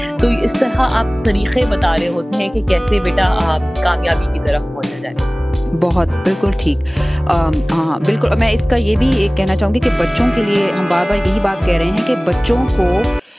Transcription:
Already playing: harp E3 B3 D4 F#4 G#4, tenor saxophone D4
0.16 analog synth bass G#1, harp E3 B3 D4 F#4, tenor saxophone E4, kick, closed hi-hat
0.21 harp G#4
0.54 tenor saxophone E4, snare, closed hi-hat
0.75 kick
0.86 analog synth bass B1, harp B2 B3 D4 F#4, closed hi-hat
0.91 harp A4
1.25 analog synth bass B1, kick, closed hi-hat
1.59 analog synth bass B1, harp B2 B3 D4 F#4, tenor saxophone D4, kick, closed hi-hat
1.64 harp G#4
1.70 harp A4
1.82 kick
1.97 snare, closed hi-hat
2.33 tenor saxophone C4, closed hi-hat
2.54 analog synth bass A1
2.68 tenor saxophone B3, kick, closed hi-hat
2.88 kick
3.02 harp B2 B3 D4 F#4, closed hi-hat
3.07 harp A4
3.24 tenor saxophone A3, kick
3.40 analog synth bass D2, snare, closed hi-hat
3.60 harp A4 F#5
3.76 analog synth bass B1, harp F#4 D5, closed hi-hat
3.97 harp D4 B4
4.08 analog synth bass C2, harp B2 A3 E4 G4, kick, closed hi-hat
4.13 harp C3 B4
4.47 kick, closed hi-hat
4.83 snare, closed hi-hat
5.16 harp C3 A3 E4 G4, kick, closed hi-hat
5.21 harp B4
5.39 analog synth bass C2
5.54 kick, closed hi-hat
5.91 analog synth bass E2, kick, closed hi-hat
6.08 harp C3 A3 E4 G4
6.12 harp B4
6.26 snare, closed hi-hat
6.46 kick
6.61 analog synth bass C#2, closed hi-hat
6.95 analog synth bass D2, harp D3 A3 E4 F#4, kick, closed hi-hat
7.00 harp C5
7.33 analog synth bass D2, kick, closed hi-hat
7.53 kick, snare, closed hi-hat
7.69 snare, closed hi-hat
8.01 harp D3 A3 E4 F#4, closed hi-hat
8.05 harp C5
8.25 analog synth bass D2
8.39 kick, closed hi-hat
8.59 kick
8.77 closed hi-hat
8.95 harp D3 A3 E4 F#4, kick
9.00 harp B4
9.06 harp C5
9.12 analog synth bass C2, snare, closed hi-hat
9.47 analog synth bass D#2, closed hi-hat
9.81 analog synth bass E1, harp E3 B3 D4 F#4, horn section E3 D4 G#4, tenor saxophone E4, string section B4 E5 G#5 D6, kick, closed hi-hat, crash
9.85 harp G#4
10.17 harp E3 B3 D4 F#4, kick, closed hi-hat
10.21 harp G4
10.28 harp G#4
10.55 tenor saxophone D4, snare, closed hi-hat
10.90 tenor saxophone D4, closed hi-hat
11.11 analog synth bass E1
11.25 kick, closed hi-hat
11.59 analog synth bass G#1, harp E3 B3 D4 F#4, tenor saxophone E4, kick, closed hi-hat
11.63 harp G#4
11.97 tenor saxophone E4, snare, closed hi-hat
12.29 analog synth bass B1, harp B2 B3 D4 F#4, horn section F#3 D4 B4, kick, closed hi-hat
12.33 harp A4, string section F#5 A5
12.68 analog synth bass B1, kick, closed hi-hat
13.02 analog synth bass B1, harp B2 B3 D4 F#4, tenor saxophone D4, kick, closed hi-hat
13.06 harp G#4
13.13 harp A4

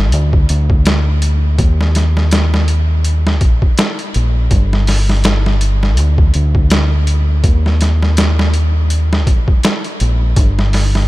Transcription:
Already playing: fingered electric bass G1
0.12 fingered electric bass D2, closed hi-hat
0.33 kick
0.49 fingered electric bass D2, closed hi-hat
0.70 kick
0.86 snare, closed hi-hat
1.22 closed hi-hat
1.58 fingered electric bass D#2, kick, closed hi-hat
1.81 snare
1.95 snare, closed hi-hat
2.17 snare
2.31 snare, closed hi-hat
2.54 snare
2.68 closed hi-hat
3.04 closed hi-hat
3.27 snare
3.41 fingered electric bass A#1, kick, closed hi-hat
3.62 kick
3.78 snare, closed hi-hat
3.99 closed hi-hat
4.14 fingered electric bass A#1, closed hi-hat
4.51 fingered electric bass G1, kick, closed hi-hat
4.73 snare
4.87 snare, open hi-hat
5.09 snare
5.24 snare, closed hi-hat
5.46 snare
5.61 closed hi-hat
5.83 snare
5.97 fingered electric bass D2, closed hi-hat
6.18 kick
6.34 fingered electric bass D2, closed hi-hat
6.55 kick
6.70 snare, closed hi-hat
7.07 closed hi-hat
7.44 fingered electric bass D#2, kick, closed hi-hat
7.66 snare
7.81 snare, closed hi-hat
8.03 snare
8.17 snare, closed hi-hat
8.39 snare
8.54 closed hi-hat
8.90 closed hi-hat
9.13 snare
9.27 fingered electric bass A#1, kick, closed hi-hat
9.48 kick
9.63 snare, closed hi-hat
9.84 closed hi-hat
10.00 fingered electric bass A#1, closed hi-hat
10.36 fingered electric bass G1, kick, closed hi-hat
10.59 snare
10.73 snare, open hi-hat
10.95 snare

